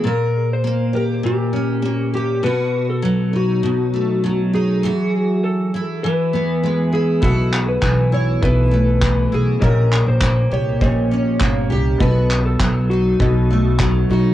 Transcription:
Already playing: steel-string acoustic guitar E3 A3 E4
0.04 steel-string acoustic guitar A#2 A#4, electric slide guitar A#4
0.53 electric slide guitar C5
0.64 steel-string acoustic guitar A#3
0.93 steel-string acoustic guitar G4, electric slide guitar A#4
1.23 steel-string acoustic guitar A#2, electric slide guitar G4
1.53 steel-string acoustic guitar C#4
1.82 steel-string acoustic guitar A#3
2.14 steel-string acoustic guitar G4, electric slide guitar G4
2.43 steel-string acoustic guitar B2 F#4, electric slide guitar B4
2.90 electric slide guitar A4
3.02 steel-string acoustic guitar F#3
3.33 steel-string acoustic guitar D#4, electric slide guitar F#4
3.63 steel-string acoustic guitar B2
3.94 steel-string acoustic guitar A3
4.24 steel-string acoustic guitar F#3
4.53 steel-string acoustic guitar D#4, electric slide guitar G#4
4.83 steel-string acoustic guitar E3 F#4
5.44 electric slide guitar A4
5.74 steel-string acoustic guitar E4
6.03 steel-string acoustic guitar E3, electric slide guitar B4
6.33 steel-string acoustic guitar B3
6.64 steel-string acoustic guitar G#3
6.93 steel-string acoustic guitar E4, electric slide guitar G#4
7.21 upright bass B1, steel-string acoustic guitar B2 F#4, grand piano A3 E4 B4, electric slide guitar A4, kick
7.54 clap
7.69 electric slide guitar B4
7.81 upright bass B1, steel-string acoustic guitar E3, kick, clap
8.12 steel-string acoustic guitar E4, electric slide guitar C#5
8.41 upright bass B1, steel-string acoustic guitar B2, grand piano A3 E4 B4, electric slide guitar B4, kick
8.71 steel-string acoustic guitar A3
9.01 steel-string acoustic guitar E3, kick, clap
9.32 upright bass B1, steel-string acoustic guitar E4, electric slide guitar G#4
9.60 upright bass A#1, steel-string acoustic guitar A#2 A#4, grand piano C#4 G4 D#5, kick
9.64 electric slide guitar A#4
9.93 clap
10.07 upright bass A#1, electric slide guitar C5
10.21 steel-string acoustic guitar A#3, kick, clap
10.51 upright bass C2, steel-string acoustic guitar G4, electric slide guitar C#5
10.80 upright bass A#1, steel-string acoustic guitar A#2, grand piano C#4 G4 D#5, electric slide guitar C#5, kick
11.11 steel-string acoustic guitar C#4
11.40 upright bass G1, steel-string acoustic guitar A#3, kick, clap
11.70 upright bass C2, steel-string acoustic guitar G4, electric slide guitar G4
11.98 upright bass B1, steel-string acoustic guitar B2 F#4, grand piano B3 A4 D#5, electric slide guitar B4, kick
12.31 clap
12.46 electric slide guitar A4
12.60 upright bass B1, steel-string acoustic guitar F#3, kick, clap
12.90 steel-string acoustic guitar D#4, electric slide guitar F#4
13.19 upright bass B1, steel-string acoustic guitar B2, grand piano B3 A4 D#5, kick
13.50 steel-string acoustic guitar A3
13.79 steel-string acoustic guitar F#3, kick, clap
14.09 upright bass B1, steel-string acoustic guitar D#4, electric slide guitar F#4

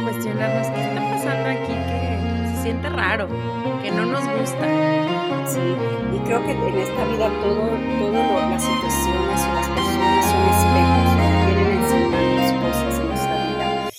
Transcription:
Already playing: cello A#2, viola F4, violin A#4
0.26 cello C3, viola C4
0.39 violin E5
0.74 cello C#3, viola G#3, violin G#4 F5
0.98 violin G#5
1.21 cello C3, viola C4, violin A#4 E5
1.70 cello F2, violin G#4 F5
2.19 viola A#3
2.57 viola C4
2.82 viola F4
3.05 viola C#4
3.28 cello A#2, viola A#3, violin A#3 A#4
3.64 cello C3, viola C4, violin C4 C5
3.88 cello F3, viola F4, violin F4 F5
4.12 cello C#3, viola C#4, violin C#4 C#5
4.36 cello C3, viola C4, violin C4 C5
4.59 cello D#3, viola D#4, violin D#4 D#5
5.07 cello F3, violin F4 F5, viola F4
5.29 cello C#3, violin C#4 C#5, viola C#4
5.54 cello C3, violin C4 C5, viola C4
5.77 cello A#2, viola A#3, violin A#3 A#4
6.01 cello C2
6.14 violin G#4
6.25 viola G3, violin D#4
6.48 cello C2, violin A#4
6.72 viola G3, violin D#4 C5
6.95 cello D2, viola G3, violin F4 B4
7.18 viola G3, violin F4 G#4
7.42 cello D#2, violin A#4
7.65 viola C4, violin D#4
7.89 cello D#2, violin C5
8.13 viola C4, violin D#4 G5
8.36 cello D#2, violin D#5
8.60 viola C4, violin D#4 C6
8.83 cello C#2, viola A#3, violin F4 A#5
9.07 viola F3
9.30 cello C#2, violin G#5
9.54 violin A#5
9.76 cello E2, viola G3, violin G4 C6
10.00 violin A#5
10.23 cello F2, viola G#3, violin F4 G#5
10.71 viola C4
10.94 viola A#3, violin G5
11.18 viola G#3, violin D#4 F5
11.41 violin F4
11.64 cello D#2, viola G3, violin G4
11.77 violin A#4
11.89 viola C4
12.12 cello C2, viola C4, violin D#4 C5
12.37 violin F5
12.61 cello C#2, viola A#3, violin F4 D#5
12.86 violin C#5
13.10 cello C2, viola G#3, violin F4 G5
13.60 violin F5

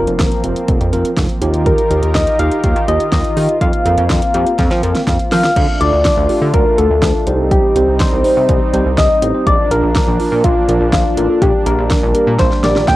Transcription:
Already playing: analog synth pad F3 A#3 C4, tine electric piano C4 F4 A#4, soft synth lead A#4
0.07 analog synth bass F1, closed hi-hat
0.19 analog synth bass F1, kick, snare, closed hi-hat
0.32 closed hi-hat
0.44 analog synth bass F1, tine electric piano C4 F4 A#4, closed hi-hat
0.56 closed hi-hat
0.68 analog synth bass F1, kick, closed hi-hat
0.81 analog synth bass F2, closed hi-hat
0.93 analog synth bass F1, tine electric piano C4 F4 A#4, closed hi-hat
1.05 closed hi-hat
1.17 analog synth bass F1, kick, snare, closed hi-hat
1.29 closed hi-hat
1.42 analog synth bass D#2, analog synth pad D#3 D#4 F4 G4 A#4, tine electric piano D#4 F4 G4, closed hi-hat
1.54 closed hi-hat
1.66 soft synth lead A#4, kick, closed hi-hat
1.78 closed hi-hat
1.90 analog synth bass D#2, tine electric piano D#4 F4 G4, closed hi-hat
2.03 analog synth bass D#2, closed hi-hat
2.15 analog synth bass D#2, soft synth lead D#5, kick, snare, closed hi-hat
2.27 closed hi-hat
2.39 analog synth bass D#2, tine electric piano D#4 F4 G4, soft synth lead F5, closed hi-hat
2.51 closed hi-hat
2.63 analog synth bass D#2, kick, closed hi-hat
2.76 analog synth bass D#3, closed hi-hat
2.88 analog synth bass D#2, tine electric piano D#4 F4 G4, soft synth lead D#5, closed hi-hat
3.00 closed hi-hat
3.12 analog synth bass D#2, soft synth lead D#5, kick, snare, closed hi-hat
3.24 closed hi-hat
3.37 analog synth bass D#3, tine electric piano D#4 F4 G4, open hi-hat
3.49 closed hi-hat
3.61 analog synth bass F2, analog synth pad A#3 C4, soft synth lead F5, kick, closed hi-hat
3.73 closed hi-hat
3.86 analog synth bass F2, tine electric piano C4 F4 A#4, closed hi-hat
3.98 analog synth bass F2, closed hi-hat
4.10 analog synth bass F2, kick, snare, closed hi-hat
4.22 closed hi-hat
4.34 analog synth bass F2, tine electric piano C4 F4 G4 A#5, closed hi-hat
4.47 closed hi-hat
4.59 analog synth bass F2, tine electric piano G5, kick, snare, closed hi-hat
4.71 analog synth bass F3, snare, closed hi-hat
4.83 analog synth bass F2, tine electric piano C4 F4 A#4, closed hi-hat
4.95 snare, closed hi-hat
5.07 analog synth bass F2, tine electric piano F5, kick, snare, closed hi-hat
5.19 closed hi-hat
5.32 analog synth bass F3, tine electric piano C4 F4 A#4, soft synth lead F5, snare, open hi-hat
5.44 snare, closed hi-hat
5.56 analog synth bass D2, analog synth pad A3 D4 F4, kick, closed hi-hat, crash
5.81 analog synth bass D2, tine electric piano A3 D4 F4 A4, soft synth lead D5, closed hi-hat
5.93 analog synth bass D2
6.05 kick, snare, closed hi-hat
6.17 analog synth bass D2
6.29 tine electric piano A3 D4 F4 G4, open hi-hat
6.42 analog synth bass D3
6.54 analog synth bass D2, soft synth lead A#4, kick, closed hi-hat
6.78 analog synth bass D2, tine electric piano A3 D4 F4 A4, soft synth lead A4, closed hi-hat
6.90 analog synth bass D2
7.02 analog synth bass D2, kick, snare, closed hi-hat
7.27 analog synth bass C2, analog synth pad G3 C4 D#4, tine electric piano C4 D#4 G4 C5, closed hi-hat
7.51 soft synth lead G4, kick, closed hi-hat
7.76 analog synth bass C2, tine electric piano C4 D#4 G4 C5, closed hi-hat
7.88 analog synth bass C2
8.00 soft synth lead C5, kick, snare, closed hi-hat
8.12 analog synth bass C2
8.24 tine electric piano C4 D#4 G4 C5, open hi-hat
8.37 analog synth bass C3
8.49 analog synth bass C2, kick, closed hi-hat
8.73 analog synth bass C2, tine electric piano C4 D#4 G4 C5, closed hi-hat
8.86 analog synth bass C2
8.98 analog synth bass C2, soft synth lead D#5, kick, snare, closed hi-hat
9.22 analog synth bass A1, tine electric piano C4 D#4 G4 C5, closed hi-hat
9.34 tine electric piano C4 D#4 G4 C5
9.47 analog synth bass A#1, analog synth pad F3 A#3 D4, soft synth lead D5, kick, closed hi-hat
9.71 analog synth bass A#1, tine electric piano A#3 D4 F4 A#4, soft synth lead A#4, closed hi-hat
9.83 analog synth bass A#1
9.95 kick, snare, closed hi-hat
10.07 analog synth bass A#1
10.20 tine electric piano A#3 D4 F4 A#4, open hi-hat
10.32 analog synth bass A#2
10.44 analog synth bass A#1, soft synth lead F4, kick, closed hi-hat
10.68 analog synth bass A#1, tine electric piano A#3 D4 F4 A#4, closed hi-hat
10.81 analog synth bass A#1
10.93 analog synth bass A#1, soft synth lead F4, kick, snare, closed hi-hat
11.17 analog synth bass A1, tine electric piano A#3 D4 F4 A#4, closed hi-hat
11.29 tine electric piano A#3 D4 F4 A4
11.42 analog synth bass A#1, analog synth pad G3 A#3, soft synth lead G4, kick, closed hi-hat
11.66 analog synth bass A#1, tine electric piano A#3 D4 G4 A#4, soft synth lead A#4, closed hi-hat
11.78 analog synth bass A#1
11.90 kick, snare, closed hi-hat
12.03 analog synth bass A#1
12.15 tine electric piano A#3 D4 G4 A#4, closed hi-hat
12.27 analog synth bass A#2
12.39 analog synth bass A#1, soft synth lead C5, kick, snare, closed hi-hat
12.51 snare
12.64 analog synth bass A#1, tine electric piano A#3 D4 G4 A#4, soft synth lead D5, snare, closed hi-hat
12.76 analog synth bass A#1, snare
12.88 analog synth bass A#1, soft synth lead G5, kick, snare, closed hi-hat

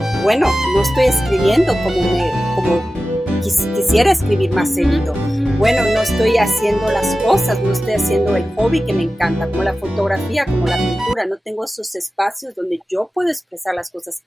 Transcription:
Already playing: upright bass A2
0.01 violin G5
0.12 upright bass E2, steel-string acoustic guitar C#3 E3 G3 A3 C#4 E4 G4 A4
0.44 upright bass D2, steel-string acoustic guitar D3 F3 C4 D4 A4, violin C6
0.64 violin B5
0.75 upright bass C2, steel-string acoustic guitar D3 F3 C4 D4 A4
0.95 violin A5
1.06 upright bass B1, steel-string acoustic guitar D3 F3 C4 D4 A4, violin G5
1.26 violin F5
1.38 upright bass A1, steel-string acoustic guitar D3 F3 C4 D4 A4
1.57 violin E5
1.69 upright bass F#1, steel-string acoustic guitar C3 E3 F#3 A3 C4 E4 F#4 A4
1.88 violin F#5
2.00 upright bass A1, steel-string acoustic guitar C3 E3 F#3 A3 C4 E4 F#4 A4
2.20 violin A5
2.32 upright bass B1, steel-string acoustic guitar B2 F#3 A3 D#4 F#4 B4
2.64 upright bass D#2, steel-string acoustic guitar B2 F#3 A3 D#4 F#4 B4
2.95 upright bass E2, steel-string acoustic guitar E3 G3 B3 D4 E4 G4 B4
3.14 muted upright bass stroke
3.26 upright bass F2, steel-string acoustic guitar E3 G3 B3 D4 E4 G4 B4
3.57 upright bass E2, steel-string acoustic guitar E3 G3 B3 D4 E4 G4 B4
3.88 upright bass D2, steel-string acoustic guitar E3 G3 B3 D4 E4 G4 B4
4.20 upright bass G2, steel-string acoustic guitar D3 F3 B3 D4 G4
4.51 upright bass F2, steel-string acoustic guitar D3 F3 B3 D4 G4
4.83 upright bass D2, steel-string acoustic guitar D3 F3 B3 D4 G4
5.14 upright bass A1, steel-string acoustic guitar D3 F3 B3 D4 G4
5.45 upright bass G1, steel-string acoustic guitar D3 F#3 B3 D4 G4
5.64 violin E5
5.77 steel-string acoustic guitar D3 F#3 B3 D4 G4
5.96 violin D5
6.07 upright bass D2, steel-string acoustic guitar D3 F#3 B3 D4 G4
6.26 violin B4
6.39 steel-string acoustic guitar D3 F#3 B3 D4 G4
6.58 violin A4
6.70 upright bass F#1, steel-string acoustic guitar C#3 E3 F#3 A3 C#4 E4 F#4 A4
6.87 steel-string acoustic guitar C#5
7.02 steel-string acoustic guitar C#3 E3 F#3 A3 C#4 E4 F#4 A4
7.20 steel-string acoustic guitar B4
7.33 upright bass B1, steel-string acoustic guitar B2 F#3 A3 D#4 F#4 B4
7.51 steel-string acoustic guitar G4
7.64 steel-string acoustic guitar B2 F#3 A3 D#4 F#4 B4
7.74 steel-string acoustic guitar G4
7.82 steel-string acoustic guitar F#4
7.95 upright bass E2, steel-string acoustic guitar E3 G3 B3 D4 E4 G4 B4
8.26 steel-string acoustic guitar E3 G3 B3 D4 E4 G4 B4
8.58 upright bass B1, steel-string acoustic guitar E3 G3 B3 D4 E4 G4 B4
8.89 steel-string acoustic guitar E3 G3 B3 D4 E4 G4 B4
9.21 upright bass C#2, steel-string acoustic guitar C#3 E3 G3 B3 C#4 E4 G4 B4
9.53 steel-string acoustic guitar C#3 E3 G3 B3 C#4 E4 G4 B4
9.84 upright bass F#2, steel-string acoustic guitar E3 F#3 A#3 D4 E4 F#4 A#4
10.15 steel-string acoustic guitar E3 F#3 A#3 D4 E4 F#4 A#4
10.47 upright bass B1, steel-string acoustic guitar B2 F#3 A3 D4 F#4 B4
10.67 violin F#5
10.79 steel-string acoustic guitar B2 F#3 A3 D4 F#4 B4
10.99 violin B5
11.09 upright bass F#1, steel-string acoustic guitar B2 F#3 A3 D4 F#4

